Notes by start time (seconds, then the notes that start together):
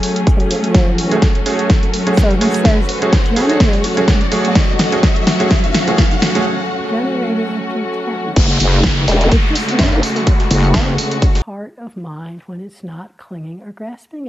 Already playing: F#3 A3 C#4 G#4, riser
0.03 open hi-hat
0.16 closed hi-hat
0.27 kick, closed hi-hat
0.40 closed hi-hat
0.51 open hi-hat
0.64 closed hi-hat
0.74 F#4, kick, snare, closed hi-hat
0.98 open hi-hat
1.11 A3 C#4 F#4 G#4, closed hi-hat
1.22 kick, snare, closed hi-hat
1.35 closed hi-hat
1.46 A3 C#4 F#4 G#4, open hi-hat
1.59 closed hi-hat
1.70 kick, snare, closed hi-hat
1.83 closed hi-hat
1.94 open hi-hat
2.07 A3 C#4 F#4 G#4, closed hi-hat
2.17 kick, snare, closed hi-hat
2.31 closed hi-hat
2.41 A3 C#4 F#4 G#4, open hi-hat
2.54 closed hi-hat
2.65 kick, snare, closed hi-hat
2.89 open hi-hat
3.02 A3 C#4 F#4 G#4, closed hi-hat
3.13 kick, snare, closed hi-hat
3.26 closed hi-hat
3.36 A3 C#4 F#4 G#4, open hi-hat
3.50 closed hi-hat
3.60 kick, snare, closed hi-hat
3.73 open hi-hat
3.84 open hi-hat
3.97 A3 C#4 F#4 G#4, closed hi-hat
4.08 kick, snare, closed hi-hat
4.21 closed hi-hat
4.32 A3 C#4 F#4 G#4, open hi-hat
4.45 closed hi-hat
4.55 kick, snare, closed hi-hat
4.79 snare, open hi-hat
4.92 A3 C#4 F#4 G#4, closed hi-hat
5.03 kick, snare, closed hi-hat
5.16 closed hi-hat
5.27 snare, open hi-hat
5.40 A3 C#4 F#4 G#4, closed hi-hat
5.51 kick, snare, closed hi-hat
5.64 closed hi-hat
5.75 snare, open hi-hat
5.88 A3 C#4 F#4 G#4, closed hi-hat
5.98 kick, snare, closed hi-hat
6.11 closed hi-hat
6.22 snare, open hi-hat
6.35 A3 C#4 F#4 G#4, closed hi-hat
8.36 F#1 C#3 G#3 A3 F#4, kick, closed hi-hat, crash, ride, tambourine, downlifter
8.50 closed hi-hat
8.60 F#1, open hi-hat, ride, tambourine
8.73 tambourine
8.84 kick, snare, closed hi-hat, ride, tambourine
8.97 ride
9.08 E1, open hi-hat, ride, tambourine
9.21 closed hi-hat, tambourine
9.32 kick, closed hi-hat, ride, tambourine
9.55 open hi-hat, ride, tambourine
9.69 closed hi-hat, ride, tambourine
9.79 F#2, kick, snare, closed hi-hat, ride, tambourine
9.92 F#1, ride, tambourine
10.03 open hi-hat, ride, tambourine
10.16 snare, closed hi-hat, tambourine
10.27 kick, closed hi-hat, ride, tambourine
10.40 snare, closed hi-hat
10.51 F#1, open hi-hat, ride, tambourine
10.64 tambourine
10.74 kick, snare, closed hi-hat, ride, tambourine
10.98 open hi-hat, ride, tambourine
11.11 closed hi-hat, ride, tambourine
11.22 kick, closed hi-hat, ride, tambourine
11.35 snare, open hi-hat